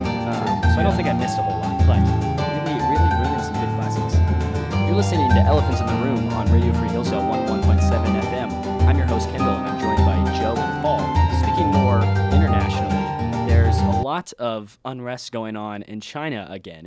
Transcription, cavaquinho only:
X:1
M:4/4
L:1/16
Q:1/4=103
K:Gm
V:1 name="Cavaquinho"
[DBdg]2 [DBdg]3 [Bdg] [DBdg] [Bdg] [GA^cg]2 [GAcg] [GAcg] z [Acg] [GAcg] [Acg] | [DAc^f]2 [DAcf]3 [Acf] [DAcf] [Acf] [DAcf]2 [DAcf] [DAcf] z [Acf] [DAcf] [Acf] | [FBdg]2 [FBdg]3 [Bdg] [FBdg] [Bdg] [DBdf]2 [DBdf] [DBdf] z [Bdf] [DBdf] [Bdf] | [EGce]2 [EGce]3 [Gce] [EGce] [Gce] [DG=Bd]2 [DGBd] [DGBd] z [GBd] [DGBd] [GBd] |
[EGce]2 [EGce]3 [Gce] [EGce] [Gce] [DAc^f]2 [DAcf] [DAcf] z [Acf] [DAcf] [Acf] | [DBdg]2 [DBdg]3 [Bdg] [DBdg] [Bdg] [DBdg]2 [DBdg] [DBdg] z [Bdg] [DBdg] [Bdg] |]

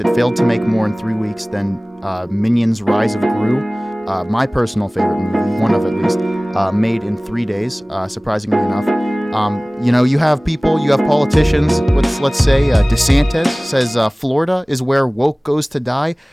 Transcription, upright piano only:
X:1
M:4/4
L:1/8
Q:"Swing 16ths" 1/4=85
K:Ebm
V:1 name="Upright piano"
[G,B,EFB] [G,B,EFB]6 z | [A,CEFA] [A,CEFA]4- [A,CEFA] [A,CEFA] [A,CEFA] | [G,B,EFB] [G,B,EFB]6 z | [A,CEFA] [A,CEFA]4- [A,CEFA] [A,CEFA] [A,CEFA] |
[G,B,EFB] [G,B,EFB]6 z |]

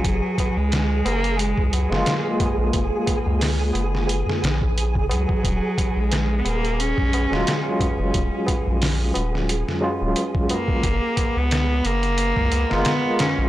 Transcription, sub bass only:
X:1
M:4/4
L:1/16
Q:"Swing 16ths" 1/4=89
K:Gb
V:1 name="Sub bass" clef=bass
G,,, z2 D,,3 G,,,3 D,,2 G,,, z3 B,,, | G,,, z2 D,,3 G,,,3 z B,,,3 G,,, D,, z | E,,, z2 B,,,3 E,,,3 B,,,2 E,,, z3 G,,, | E,,, z2 B,,,3 E,,,3 z2 E,,, z4 |
G,,, z2 D,,3 G,,,3 D,,2 G,,, z3 B,,, |]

